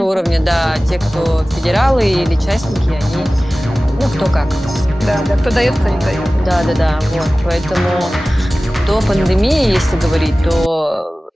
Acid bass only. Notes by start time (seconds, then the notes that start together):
0.26 D#2
0.38 F#2
0.51 D#2
0.63 A#2
0.76 D#2
0.88 D#3
1.01 G#2
1.13 D#3
1.26 D#2
1.38 D#2
1.51 D#2
1.63 A#2
1.76 D#2
1.88 D#3
2.01 G#2
2.13 D#3
2.26 D#2
2.38 F#2
2.51 D#2
2.63 A#2
2.76 D#2
2.88 D#3
3.01 G#2
3.13 D#3
3.25 D#2
3.38 D#2
3.50 D#2
3.63 A#2
3.76 D#2
3.88 D#3
4.01 G#2
4.13 D#3
4.26 D#2
4.38 F#2
4.50 D#2
4.63 A#2
4.75 D#2
4.88 D#3
5.00 G#2
5.13 D#3
5.26 D#2
5.38 D#2
5.51 D#2
5.63 A#2
5.76 D#2
5.88 D#3
6.01 G#2
6.13 D#3
6.26 D#2
6.38 F#2
6.51 D#2
6.63 A#2
6.76 D#2
6.88 D#3
7.01 G#2
7.13 D#3
7.26 D#2
7.38 D#2
7.51 D#2
7.63 D#3
7.76 F#2
7.88 F#3
8.01 C#3
8.13 D#2
8.26 D#2
8.38 F#2
8.51 D#2
8.63 A#2
8.76 D#2
8.88 D#3
9.01 G#2
9.13 D#3
9.26 D#2
9.38 D#2
9.51 D#2
9.63 A#2
9.76 D#2
9.88 D#3
10.01 G#2
10.13 D#3
10.26 D#2
10.38 F#2
10.51 D#2
10.63 A#2